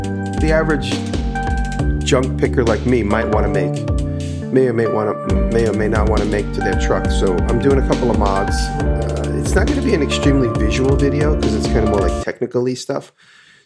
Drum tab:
HH |x-----x-x-x-x-----x-----x-x-x-x-----x-x-x-x-x-x-|x-----x-----x-----x-----x-----x-----x-----------|x-----x-----x-----o-----------------------------|x-----x-x-x-x-----x-----x-x-x-x-----x--x--------|
SD |------------------------o-----o--------r--------|------------------------o--------------r--------|------------------------------------------------|------------------------o--------------r--------|
BD |---------o--------------------o--------o--------|o-----------------------------------------o-----|---------o--------------------------------------|o-----------------o--o-----------------o--------|

HH |x-----x-----x-----x-----x-----x-----x-----o-----|x-----x-x-x-x-----x-----x-x-x-x-----x--x--------|x-----x-x-x-x-----x-----x--x--x-----x-x-x-o-----|
SD |------------------------o--------o-----r--------|------------------------o--------------r--------|------------------------o-----o--------r--------|
BD |o--------o--------o-----------o--------o--------|o-----------------o--o-----------------o--------|o--------o--------o-----------o--------o--------|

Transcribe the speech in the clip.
the average junk picker like me might want to make, may or may want to, may or may not want to make to their truck. So I'm doing a couple of mods. Uh, it's not going to be an extremely visual video because it's kind of more like technically stuff,